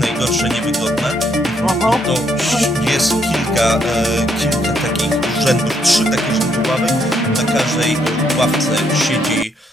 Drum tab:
HH |--o---o---o---o-|--o---o---o---o-|--o---o---o---o-|--o---o---o---o-|
SH |xxxxxxxxxxxxxxxx|xxxxxxxxxxxxxxxx|xxxxxxxxxxxxxxxx|xxxxxxxxxxxxxxxx|
SD |o---o---o---o---|o---o---o---o---|o---o---o---o---|o---o---o---o---|
BD |o---o---o---o---|o---o---o---o---|o---o---o---o---|o---o---o---o---|

HH |--o---o---o---o-|
SH |xxxxxxxxxxxxxxxx|
SD |o-o-o-o-o-o-o-o-|
BD |o---o---o---o---|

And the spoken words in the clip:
najgorsze, niewygodne. Mhm. Aha. To jest kilka, e, kilka takich rzędów, trzy takie rzędy ławek. Na każdej e, ławce siedzi,